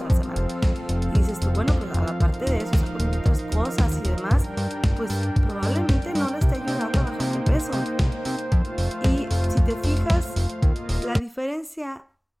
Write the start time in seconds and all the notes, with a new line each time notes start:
Already playing: C4
0.10 F2 F3 A4 F5, kick, closed hi-hat
0.23 closed hi-hat
0.36 F1, closed hi-hat
0.50 closed hi-hat
0.63 F2, kick, snare, closed hi-hat
0.76 closed hi-hat
0.89 F1, closed hi-hat
1.02 closed hi-hat
1.15 F2, kick, closed hi-hat
1.29 closed hi-hat
1.42 F1, closed hi-hat
1.55 closed hi-hat
1.68 F2, kick, snare, closed hi-hat
1.81 closed hi-hat
1.94 F1, closed hi-hat
2.08 closed hi-hat
2.20 D#2 D#4 A#4, kick, closed hi-hat
2.34 closed hi-hat
2.47 D#1, closed hi-hat
2.60 closed hi-hat
2.73 D#2, kick, snare, closed hi-hat
2.86 closed hi-hat
3.00 D#1, closed hi-hat
3.13 closed hi-hat
3.26 D#2, kick, closed hi-hat
3.39 closed hi-hat
3.52 D#1, closed hi-hat
3.65 closed hi-hat
3.78 D#2, kick, snare, closed hi-hat
3.92 closed hi-hat
4.05 D#1, closed hi-hat
4.18 closed hi-hat
4.31 G1 G3 D4 G5, kick, closed hi-hat
4.44 closed hi-hat
4.57 G2, open hi-hat
4.71 closed hi-hat
4.84 G1, kick, snare, closed hi-hat
4.97 closed hi-hat
5.10 G2, open hi-hat
5.23 closed hi-hat
5.36 G1, kick, closed hi-hat
5.50 closed hi-hat
5.62 G2, open hi-hat
5.76 closed hi-hat
5.89 G1, kick, snare, closed hi-hat
6.02 closed hi-hat
6.15 G2, open hi-hat
6.28 closed hi-hat
6.41 C2 A#3 D#4 C5, kick, closed hi-hat
6.55 closed hi-hat
6.67 C3, open hi-hat
6.81 closed hi-hat
6.94 C2, kick, snare, closed hi-hat
7.07 closed hi-hat
7.20 C3, open hi-hat
7.33 closed hi-hat
7.46 C2, kick, closed hi-hat
7.60 closed hi-hat
7.73 C3, open hi-hat
7.86 closed hi-hat
7.99 C2, kick, snare, closed hi-hat
8.12 closed hi-hat
8.25 C3, open hi-hat
8.39 closed hi-hat
8.52 F2 A3 F4 F5, kick, closed hi-hat
8.65 closed hi-hat
8.78 F1, open hi-hat
8.91 closed hi-hat
9.04 F2, kick, snare, closed hi-hat
9.18 closed hi-hat
9.31 F1, open hi-hat
9.44 closed hi-hat
9.57 F2, kick, closed hi-hat
9.70 closed hi-hat
9.84 F1, open hi-hat
9.97 closed hi-hat
10.10 F2, kick, snare, closed hi-hat
10.23 closed hi-hat
10.36 F1, open hi-hat
10.50 closed hi-hat
10.62 D#2 A#3 F4 D#5, kick, closed hi-hat
10.76 closed hi-hat
10.89 D#1, open hi-hat
11.02 closed hi-hat
11.15 D#2, kick, snare, closed hi-hat